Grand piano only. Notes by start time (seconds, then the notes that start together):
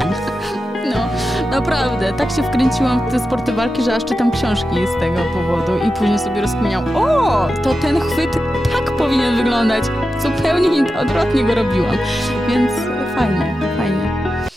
Already playing: G#3
0.10 G#3
0.53 G#3
0.95 A#3
1.38 A#3
1.80 A#3
2.21 A#3
2.64 A#3
3.07 A#3
3.48 A#3
3.91 A#3
4.33 E3
4.75 B3
5.17 E3
5.59 B3
6.01 E3
6.44 B3
6.86 E3
7.28 B3
7.70 E3
8.13 B3
8.56 C#4
8.98 B3
9.40 C#4
9.82 B3
10.25 C#4
10.66 E3
11.09 G#3
11.50 G#3
11.93 G#3
12.36 G#3
12.78 G#3
13.20 G#3
13.63 G#3
14.05 G#3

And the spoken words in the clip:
Okay. No, naprawdę. Tak się wkręciłam w te sporty walki, że aż czytam książki z tego powodu i później sobie rozkminiam, o, to ten chwyt tak powinien wyglądać. Zupełnie odwrotnie go robiłam. Więc fajnie, fajnie